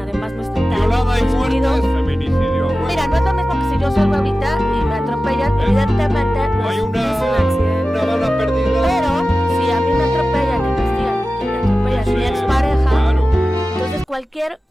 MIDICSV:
0, 0, Header, 1, 7, 480
1, 0, Start_track
1, 0, Tempo, 425230
1, 637, Time_signature, 4, 2, 24, 8
1, 15847, End_track
2, 0, Start_track
2, 0, Title_t, "String section"
2, 0, Program_c, 0, 48
2, 8315, Note_on_c, 0, 82, 80
2, 8316, Note_on_c, 0, 89, 80
2, 8320, Note_on_c, 0, 77, 70
2, 12121, Note_off_c, 0, 89, 0
2, 12123, Note_off_c, 0, 77, 0
2, 12156, Note_on_c, 0, 86, 84
2, 12158, Note_on_c, 0, 81, 70
2, 13074, Note_off_c, 0, 82, 0
2, 13109, Note_off_c, 0, 86, 0
2, 13110, Note_off_c, 0, 81, 0
2, 13130, Note_on_c, 0, 83, 77
2, 13132, Note_on_c, 0, 77, 68
2, 13133, Note_on_c, 0, 68, 76
2, 14076, Note_off_c, 0, 83, 0
2, 14077, Note_off_c, 0, 68, 0
2, 14077, Note_off_c, 0, 77, 0
2, 14087, Note_on_c, 0, 75, 61
2, 14090, Note_on_c, 0, 84, 75
2, 15034, Note_off_c, 0, 75, 0
2, 15036, Note_off_c, 0, 84, 0
2, 15046, Note_on_c, 0, 78, 68
2, 15047, Note_on_c, 0, 69, 72
2, 15049, Note_on_c, 0, 87, 80
2, 15847, Note_off_c, 0, 69, 0
2, 15847, Note_off_c, 0, 78, 0
2, 15847, Note_off_c, 0, 87, 0
2, 15847, End_track
3, 0, Start_track
3, 0, Title_t, "Flugelhorn"
3, 0, Program_c, 1, 56
3, 0, Note_on_c, 1, 70, 90
3, 177, Note_off_c, 1, 70, 0
3, 431, Note_on_c, 1, 67, 73
3, 664, Note_on_c, 1, 70, 93
3, 681, Note_off_c, 1, 67, 0
3, 1141, Note_on_c, 1, 69, 80
3, 1158, Note_off_c, 1, 70, 0
3, 1622, Note_on_c, 1, 70, 83
3, 1639, Note_off_c, 1, 69, 0
3, 2330, Note_off_c, 1, 70, 0
3, 2588, Note_on_c, 1, 72, 94
3, 3084, Note_on_c, 1, 69, 88
3, 3101, Note_off_c, 1, 72, 0
3, 3306, Note_on_c, 1, 70, 107
3, 3323, Note_off_c, 1, 69, 0
3, 4253, Note_off_c, 1, 70, 0
3, 4284, Note_on_c, 1, 67, 95
3, 4995, Note_on_c, 1, 70, 95
3, 5012, Note_off_c, 1, 67, 0
3, 5473, Note_on_c, 1, 69, 84
3, 5490, Note_off_c, 1, 70, 0
3, 5720, Note_on_c, 1, 70, 88
3, 5737, Note_off_c, 1, 69, 0
3, 6420, Note_off_c, 1, 70, 0
3, 6449, Note_on_c, 1, 69, 93
3, 6680, Note_on_c, 1, 67, 84
3, 6697, Note_off_c, 1, 69, 0
3, 6921, Note_on_c, 1, 70, 98
3, 6938, Note_off_c, 1, 67, 0
3, 7141, Note_off_c, 1, 70, 0
3, 7177, Note_on_c, 1, 69, 100
3, 7824, Note_off_c, 1, 69, 0
3, 8132, Note_on_c, 1, 72, 97
3, 8845, Note_on_c, 1, 74, 100
3, 8862, Note_off_c, 1, 72, 0
3, 9303, Note_off_c, 1, 74, 0
3, 9330, Note_on_c, 1, 75, 95
3, 9573, Note_on_c, 1, 72, 91
3, 9590, Note_off_c, 1, 75, 0
3, 10049, Note_on_c, 1, 70, 122
3, 10066, Note_off_c, 1, 72, 0
3, 11960, Note_on_c, 1, 67, 97
3, 11977, Note_off_c, 1, 70, 0
3, 12689, Note_on_c, 1, 70, 87
3, 12706, Note_off_c, 1, 67, 0
3, 12905, Note_off_c, 1, 70, 0
3, 12912, Note_on_c, 1, 69, 94
3, 13166, Note_on_c, 1, 68, 87
3, 13182, Note_off_c, 1, 69, 0
3, 13559, Note_off_c, 1, 68, 0
3, 13881, Note_on_c, 1, 67, 91
3, 14536, Note_off_c, 1, 67, 0
3, 14836, Note_on_c, 1, 69, 89
3, 15733, Note_off_c, 1, 69, 0
3, 15847, End_track
4, 0, Start_track
4, 0, Title_t, "Grand piano"
4, 0, Program_c, 2, 0
4, 637, Note_on_c, 2, 72, 38
4, 871, Control_c, 2, 64, 127
4, 2385, Note_off_c, 2, 72, 0
4, 4470, Note_on_c, 2, 67, 45
4, 4492, Control_c, 2, 64, 0
4, 4681, Control_c, 2, 64, 127
4, 6222, Note_off_c, 2, 67, 0
4, 7121, Note_on_c, 2, 69, 55
4, 7854, Control_c, 2, 64, 0
4, 8036, Note_off_c, 2, 69, 0
4, 8532, Control_c, 2, 64, 127
4, 9752, Note_on_c, 2, 70, 49
4, 11504, Note_off_c, 2, 70, 0
4, 11913, Note_on_c, 2, 72, 53
4, 12178, Control_c, 2, 64, 0
4, 12363, Note_off_c, 2, 72, 0
4, 12405, Control_c, 2, 64, 127
4, 13138, Control_c, 2, 64, 0
4, 14312, Control_c, 2, 64, 127
4, 14564, Note_on_c, 2, 69, 58
4, 15057, Control_c, 2, 64, 0
4, 15237, Note_off_c, 2, 69, 0
4, 15847, End_track
5, 0, Start_track
5, 0, Title_t, "Violin section"
5, 0, Program_c, 3, 48
5, 10477, Note_on_c, 3, 65, 74
5, 10691, Note_off_c, 3, 65, 0
5, 10705, Note_on_c, 3, 65, 84
5, 11159, Note_off_c, 3, 65, 0
5, 11189, Note_on_c, 3, 67, 100
5, 11418, Note_off_c, 3, 67, 0
5, 11418, Note_on_c, 3, 65, 90
5, 11790, Note_off_c, 3, 65, 0
5, 15266, Note_on_c, 3, 65, 97
5, 15496, Note_off_c, 3, 65, 0
5, 15516, Note_on_c, 3, 66, 106
5, 15847, Note_off_c, 3, 66, 0
5, 15847, End_track
6, 0, Start_track
6, 0, Title_t, "Nylon-string guitar"
6, 0, Program_c, 4, 24
6, 0, Note_on_c, 4, 46, 52
6, 0, Note_on_c, 4, 62, 49
6, 0, Note_on_c, 4, 67, 50
6, 121, Note_off_c, 4, 62, 0
6, 123, Note_off_c, 4, 67, 0
6, 132, Note_off_c, 4, 46, 0
6, 144, Note_on_c, 4, 62, 53
6, 152, Note_on_c, 4, 67, 52
6, 156, Note_on_c, 4, 72, 58
6, 593, Note_off_c, 4, 62, 0
6, 594, Note_off_c, 4, 67, 0
6, 598, Note_off_c, 4, 72, 0
6, 622, Note_on_c, 4, 53, 54
6, 627, Note_on_c, 4, 60, 58
6, 629, Note_on_c, 4, 63, 54
6, 637, Note_on_c, 4, 70, 63
6, 1108, Note_off_c, 4, 60, 0
6, 1111, Note_off_c, 4, 63, 0
6, 1112, Note_off_c, 4, 70, 0
6, 1359, Note_on_c, 4, 60, 64
6, 1363, Note_on_c, 4, 63, 69
6, 1369, Note_on_c, 4, 70, 63
6, 1567, Note_off_c, 4, 53, 0
6, 1583, Note_on_c, 4, 48, 52
6, 2040, Note_off_c, 4, 60, 0
6, 2042, Note_off_c, 4, 63, 0
6, 2043, Note_off_c, 4, 70, 0
6, 2061, Note_on_c, 4, 60, 52
6, 2067, Note_on_c, 4, 63, 52
6, 2073, Note_on_c, 4, 70, 58
6, 2527, Note_off_c, 4, 48, 0
6, 2550, Note_on_c, 4, 53, 50
6, 2991, Note_off_c, 4, 60, 0
6, 2994, Note_off_c, 4, 63, 0
6, 2997, Note_off_c, 4, 70, 0
6, 3034, Note_on_c, 4, 60, 49
6, 3039, Note_on_c, 4, 63, 53
6, 3041, Note_on_c, 4, 70, 56
6, 3490, Note_off_c, 4, 53, 0
6, 3509, Note_on_c, 4, 48, 51
6, 3682, Note_off_c, 4, 60, 0
6, 3683, Note_off_c, 4, 63, 0
6, 3685, Note_off_c, 4, 70, 0
6, 3979, Note_on_c, 4, 60, 55
6, 3985, Note_on_c, 4, 63, 57
6, 3987, Note_on_c, 4, 70, 61
6, 4298, Note_off_c, 4, 60, 0
6, 4300, Note_off_c, 4, 63, 0
6, 4302, Note_off_c, 4, 70, 0
6, 4450, Note_off_c, 4, 48, 0
6, 4465, Note_on_c, 4, 55, 57
6, 4472, Note_on_c, 4, 65, 58
6, 4473, Note_on_c, 4, 58, 59
6, 4479, Note_on_c, 4, 69, 60
6, 4951, Note_off_c, 4, 58, 0
6, 4953, Note_off_c, 4, 65, 0
6, 4956, Note_off_c, 4, 69, 0
6, 5180, Note_on_c, 4, 58, 57
6, 5185, Note_on_c, 4, 65, 68
6, 5195, Note_on_c, 4, 69, 68
6, 5410, Note_off_c, 4, 55, 0
6, 5424, Note_on_c, 4, 50, 52
6, 5871, Note_off_c, 4, 58, 0
6, 5874, Note_off_c, 4, 65, 0
6, 5879, Note_off_c, 4, 69, 0
6, 5912, Note_on_c, 4, 58, 59
6, 5916, Note_on_c, 4, 65, 53
6, 6368, Note_off_c, 4, 50, 0
6, 6391, Note_on_c, 4, 55, 58
6, 6393, Note_off_c, 4, 58, 0
6, 6394, Note_off_c, 4, 65, 0
6, 6635, Note_on_c, 4, 58, 56
6, 6642, Note_on_c, 4, 65, 61
6, 6648, Note_on_c, 4, 69, 68
6, 6839, Note_off_c, 4, 58, 0
6, 6843, Note_off_c, 4, 65, 0
6, 6845, Note_off_c, 4, 69, 0
6, 6884, Note_on_c, 4, 58, 57
6, 6890, Note_on_c, 4, 65, 55
6, 6895, Note_on_c, 4, 69, 63
6, 7332, Note_off_c, 4, 55, 0
6, 7360, Note_on_c, 4, 50, 54
6, 7528, Note_off_c, 4, 58, 0
6, 7531, Note_off_c, 4, 65, 0
6, 7533, Note_off_c, 4, 69, 0
6, 7816, Note_off_c, 4, 50, 0
6, 7841, Note_on_c, 4, 58, 55
6, 7847, Note_on_c, 4, 64, 60
6, 7852, Note_on_c, 4, 69, 54
6, 8150, Note_off_c, 4, 58, 0
6, 8153, Note_off_c, 4, 64, 0
6, 8156, Note_off_c, 4, 69, 0
6, 8325, Note_on_c, 4, 53, 52
6, 8329, Note_on_c, 4, 60, 59
6, 8331, Note_on_c, 4, 63, 54
6, 8334, Note_on_c, 4, 70, 54
6, 9006, Note_off_c, 4, 60, 0
6, 9006, Note_off_c, 4, 63, 0
6, 9009, Note_off_c, 4, 70, 0
6, 9042, Note_on_c, 4, 60, 62
6, 9048, Note_on_c, 4, 63, 60
6, 9056, Note_on_c, 4, 70, 71
6, 9260, Note_off_c, 4, 53, 0
6, 9288, Note_on_c, 4, 48, 50
6, 9723, Note_off_c, 4, 60, 0
6, 9727, Note_off_c, 4, 63, 0
6, 9730, Note_off_c, 4, 70, 0
6, 9766, Note_on_c, 4, 60, 54
6, 9773, Note_on_c, 4, 63, 51
6, 9779, Note_on_c, 4, 70, 62
6, 10221, Note_off_c, 4, 48, 0
6, 10237, Note_on_c, 4, 53, 56
6, 10446, Note_off_c, 4, 60, 0
6, 10449, Note_off_c, 4, 63, 0
6, 10452, Note_off_c, 4, 70, 0
6, 10483, Note_on_c, 4, 60, 56
6, 10489, Note_on_c, 4, 63, 58
6, 10495, Note_on_c, 4, 70, 59
6, 10685, Note_off_c, 4, 60, 0
6, 10686, Note_off_c, 4, 63, 0
6, 10687, Note_off_c, 4, 70, 0
6, 10716, Note_on_c, 4, 60, 54
6, 10724, Note_on_c, 4, 63, 56
6, 10731, Note_on_c, 4, 70, 59
6, 11176, Note_off_c, 4, 53, 0
6, 11196, Note_on_c, 4, 48, 54
6, 11364, Note_off_c, 4, 60, 0
6, 11369, Note_off_c, 4, 63, 0
6, 11370, Note_off_c, 4, 70, 0
6, 11673, Note_on_c, 4, 60, 57
6, 11679, Note_on_c, 4, 63, 50
6, 11685, Note_on_c, 4, 70, 68
6, 12119, Note_off_c, 4, 60, 0
6, 12122, Note_off_c, 4, 63, 0
6, 12124, Note_off_c, 4, 70, 0
6, 12135, Note_off_c, 4, 48, 0
6, 12151, Note_on_c, 4, 46, 58
6, 12158, Note_on_c, 4, 57, 49
6, 12165, Note_on_c, 4, 62, 53
6, 12166, Note_on_c, 4, 65, 68
6, 12637, Note_off_c, 4, 57, 0
6, 12639, Note_off_c, 4, 62, 0
6, 12641, Note_off_c, 4, 65, 0
6, 12876, Note_on_c, 4, 59, 64
6, 12879, Note_on_c, 4, 65, 66
6, 13092, Note_off_c, 4, 46, 0
6, 13131, Note_on_c, 4, 55, 50
6, 13561, Note_off_c, 4, 59, 0
6, 13561, Note_off_c, 4, 65, 0
6, 13612, Note_on_c, 4, 59, 59
6, 13620, Note_on_c, 4, 68, 61
6, 13622, Note_on_c, 4, 65, 56
6, 14062, Note_off_c, 4, 55, 0
6, 14068, Note_off_c, 4, 59, 0
6, 14071, Note_off_c, 4, 65, 0
6, 14072, Note_off_c, 4, 68, 0
6, 14094, Note_on_c, 4, 48, 56
6, 14094, Note_on_c, 4, 58, 56
6, 14101, Note_on_c, 4, 63, 53
6, 14103, Note_on_c, 4, 67, 62
6, 14529, Note_off_c, 4, 58, 0
6, 14531, Note_off_c, 4, 63, 0
6, 14531, Note_off_c, 4, 67, 0
6, 14571, Note_on_c, 4, 58, 53
6, 14577, Note_on_c, 4, 63, 57
6, 14579, Note_on_c, 4, 67, 67
6, 14890, Note_off_c, 4, 58, 0
6, 14890, Note_off_c, 4, 63, 0
6, 14893, Note_off_c, 4, 67, 0
6, 15025, Note_off_c, 4, 48, 0
6, 15040, Note_on_c, 4, 53, 59
6, 15042, Note_on_c, 4, 57, 53
6, 15050, Note_on_c, 4, 63, 53
6, 15052, Note_on_c, 4, 66, 61
6, 15350, Note_off_c, 4, 57, 0
6, 15352, Note_off_c, 4, 63, 0
6, 15356, Note_off_c, 4, 66, 0
6, 15521, Note_on_c, 4, 57, 60
6, 15526, Note_on_c, 4, 63, 56
6, 15530, Note_on_c, 4, 66, 59
6, 15831, Note_off_c, 4, 57, 0
6, 15832, Note_off_c, 4, 63, 0
6, 15832, Note_off_c, 4, 66, 0
6, 15847, Note_off_c, 4, 53, 0
6, 15847, End_track
7, 0, Start_track
7, 0, Title_t, "Upright bass"
7, 0, Program_c, 5, 32
7, 0, Note_on_c, 5, 34, 81
7, 138, Note_off_c, 5, 34, 0
7, 156, Note_on_c, 5, 34, 87
7, 603, Note_off_c, 5, 34, 0
7, 641, Note_on_c, 5, 29, 94
7, 862, Note_off_c, 5, 29, 0
7, 883, Note_on_c, 5, 29, 79
7, 1555, Note_off_c, 5, 29, 0
7, 1598, Note_on_c, 5, 36, 87
7, 2273, Note_off_c, 5, 36, 0
7, 2317, Note_on_c, 5, 29, 84
7, 2541, Note_off_c, 5, 29, 0
7, 2560, Note_on_c, 5, 29, 92
7, 2782, Note_off_c, 5, 29, 0
7, 2798, Note_on_c, 5, 29, 81
7, 3473, Note_off_c, 5, 29, 0
7, 3515, Note_on_c, 5, 36, 89
7, 4192, Note_off_c, 5, 36, 0
7, 4226, Note_on_c, 5, 29, 82
7, 4455, Note_off_c, 5, 29, 0
7, 4474, Note_on_c, 5, 31, 94
7, 4700, Note_off_c, 5, 31, 0
7, 4713, Note_on_c, 5, 31, 84
7, 5391, Note_off_c, 5, 31, 0
7, 5433, Note_on_c, 5, 38, 89
7, 6111, Note_off_c, 5, 38, 0
7, 6162, Note_on_c, 5, 31, 89
7, 6384, Note_off_c, 5, 31, 0
7, 6403, Note_on_c, 5, 31, 98
7, 6625, Note_off_c, 5, 31, 0
7, 6636, Note_on_c, 5, 31, 88
7, 7314, Note_off_c, 5, 31, 0
7, 7367, Note_on_c, 5, 43, 86
7, 7810, Note_off_c, 5, 43, 0
7, 7839, Note_on_c, 5, 36, 89
7, 8063, Note_off_c, 5, 36, 0
7, 8079, Note_on_c, 5, 36, 84
7, 8303, Note_off_c, 5, 36, 0
7, 8324, Note_on_c, 5, 41, 92
7, 8546, Note_off_c, 5, 41, 0
7, 8566, Note_on_c, 5, 41, 80
7, 9239, Note_off_c, 5, 41, 0
7, 9284, Note_on_c, 5, 36, 86
7, 9958, Note_off_c, 5, 36, 0
7, 10005, Note_on_c, 5, 41, 85
7, 10227, Note_off_c, 5, 41, 0
7, 10236, Note_on_c, 5, 41, 88
7, 10462, Note_off_c, 5, 41, 0
7, 10483, Note_on_c, 5, 41, 90
7, 11157, Note_off_c, 5, 41, 0
7, 11202, Note_on_c, 5, 36, 85
7, 11877, Note_off_c, 5, 36, 0
7, 11921, Note_on_c, 5, 36, 91
7, 12145, Note_off_c, 5, 36, 0
7, 12168, Note_on_c, 5, 34, 87
7, 12388, Note_off_c, 5, 34, 0
7, 12402, Note_on_c, 5, 34, 83
7, 13077, Note_off_c, 5, 34, 0
7, 13126, Note_on_c, 5, 31, 90
7, 13799, Note_off_c, 5, 31, 0
7, 13845, Note_on_c, 5, 43, 85
7, 14067, Note_off_c, 5, 43, 0
7, 14083, Note_on_c, 5, 36, 87
7, 14306, Note_off_c, 5, 36, 0
7, 14315, Note_on_c, 5, 36, 86
7, 14992, Note_off_c, 5, 36, 0
7, 15035, Note_on_c, 5, 41, 88
7, 15712, Note_off_c, 5, 41, 0
7, 15768, Note_on_c, 5, 36, 85
7, 15847, Note_off_c, 5, 36, 0
7, 15847, End_track
0, 0, End_of_file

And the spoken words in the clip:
además no esté tan Violada y muerta es feminicidio Mira, no, es lo mismo que si yo salgo ahorita y me atropellan, Eso. evidentemente no o hay es- una, es un accidente, una bala perdida. pero si a mí me atropellan e investigan que quien me atropella es mi expareja, Claro. Entonces cualquier